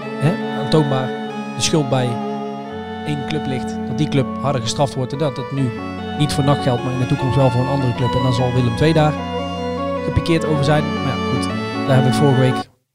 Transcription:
<<
  \new Staff \with { instrumentName = "Violin" } { \time 6/8 \key fis \minor \tempo 4. = 50 e''8 fis''4 gis''8 eis''4 | fis''4. r4 d''8 | e''8 fis''4 gis''8 a''4 | b''8 gis''4 eis''8. cis''16 b'8 |
cis''8 d''4 e''8 fis''4 | }
  \new Staff \with { instrumentName = "Violin" } { \time 6/8 \key fis \minor a'4. gis'4. | a'4. cis''8 a'8 b'8 | a'16 fis'16 a'16 fis'16 a'16 fis'16 cis''16 eis''16 cis''16 eis''16 cis''16 eis''16 | b'16 cis''16 b'16 cis''16 b'16 cis''16 b'16 cis''16 b'16 cis''16 b'16 cis''16 |
a'16 fis'16 a'16 fis'16 a'16 fis'16 a'16 fis'16 a'16 fis'16 a'16 fis'16 | }
  \new Staff \with { instrumentName = "Viola" } { \time 6/8 \key fis \minor a4. gis4. | a2~ a8. r16 | a16 cis'16 a16 cis'16 a16 cis'16 eis'16 cis'16 eis'16 cis'16 eis'16 cis'16 | b16 cis'16 b16 cis'16 b16 cis'16 b16 cis'16 b16 cis'16 b16 cis'16 |
a16 cis'16 a16 cis'16 a16 cis'16 a16 cis'16 a16 cis'16 a16 cis'16 | }
  \new Staff \with { instrumentName = "Cello" } { \clef bass \time 6/8 \key fis \minor cis4. cis4. | fis,2~ fis,8. r16 | fis,4. eis,4.~ | eis,2. |
fis,4. a,4. | }
>>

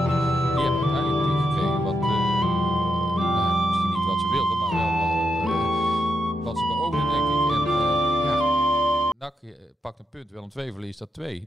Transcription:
<<
  \new Staff \with { instrumentName = "Tin whistle" } { \time 3/4 \key f \lydian \tempo 4 = 79 \tuplet 3/2 { e'''4 c'''8 } d'''4. b''8 | c'''4 d'''4 c'''4 | a''4 cis'''4~ cis'''16 r16 b''8 | c'''8. d'''16 d'''4 c'''4 | }
  \new Staff \with { instrumentName = "String section" } { \time 3/4 \key f \lydian <g e' d''>2. | r2. | r2. | <c' f' d''>2. | }
  \new Staff \with { instrumentName = "Harp" } { \clef bass \time 3/4 \key f \lydian e,8 b,8 d8 b,8 g8 b,8 | f,4 <g c' f'>2 | e,4 <a cis' g'>2 | d,4 <c' d' f'>2 | }
>>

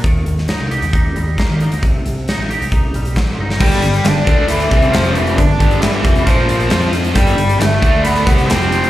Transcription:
<<
  \new Staff \with { instrumentName = "Clean electric guitar" } { \time 4/4 \key c \lydian \tempo 4 = 135 ees4 ees'8 g'8 ees'8 g8 bes8 ees'8 | c4 ees'8 g'8 ees'8 g8 c'8 ees'8 | r1 | r1 |
r1 | }
  \new Staff \with { instrumentName = "Lead electric guitar" } { \time 4/4 \key c \lydian r1 | r1 | <g g'>4 <d' d''>4 <e e'>4 <f f'>8 <e e'>8 | <d' d''>4 <e e'>4 <f f'>4. r8 |
<g g'>4 <a a'>4 <b b'>8 <b b'>8 <c' c''>4 | }
  \new Staff \with { instrumentName = "Overdriven electric guitar" } { \clef bass \time 4/4 \key c \lydian r1 | r1 | <g, d g>8 <g, d>8 <g, d>8 <d a d'>4 <c g c'>8 <f, c f>4 | <g, d>8 <g, d g>4 <f, c f>8 <bes, f bes>4 <f c' f'>4 |
<g, d g>8 <g, d>8 <g, d>8 <d a d'>4 <c g c'>8 <f, c f>4 | }
  \new Staff \with { instrumentName = "Picked electric bass" } { \clef bass \time 4/4 \key c \lydian ees,8 ees,8 r16 c,8 ees,8. ees,8 r16 ees8 d,16 | c,8 c,8 r16 a,,8 c,8. b,,8 a,,8 g,,8 | g,,8 g,,8 g,,8 d,4 c,8 f,,4 | g,,8 g,,4 f,,8 bes,,4 f,4 |
g,,8 g,,8 g,,8 d,4 c,8 f,,4 | }
  \new DrumStaff \with { instrumentName = "Drums" } \drummode { \time 4/4 <hh bd>8 hh16 sn16 <hh sn>8 hh16 hh16 <hh bd>8 hh8 <hh bd sn>8 hh16 hh16 | <hh bd>8 hh8 <hh sn>8 hh16 hh16 <hh bd>8 hh16 hh16 <hh bd sn>8 tommh16 sn16 | <cymc bd>16 hh16 hh16 hh16 <hh sn>8 <hh bd>8 hh16 hh16 <hh bd>16 hh16 <hh sn>16 hh16 hh16 hh16 | <hh bd>8 <hh bd>16 hh16 <hh sn>8 <hh bd>16 hh16 <hh bd>8 hh16 hh16 <hh sn>16 hh16 <hh sn>16 hh16 |
<hh bd>16 hh16 hh16 hh16 <hh sn>8 <hh bd>8 hh16 hh16 <hh bd>16 hh16 <hh sn>16 hh16 hh16 hh16 | }
>>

